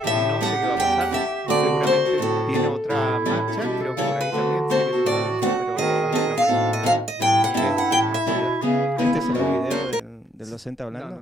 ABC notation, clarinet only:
X:1
M:4/4
L:1/16
Q:"Swing" 1/4=168
K:Amix
V:1 name="Clarinet"
G16 | F8 F4- F z3 | E8 G2 A4 z2 | F16 |
^G8 A4- A z3 | E16 | ^G4 E4 F6 z2 |]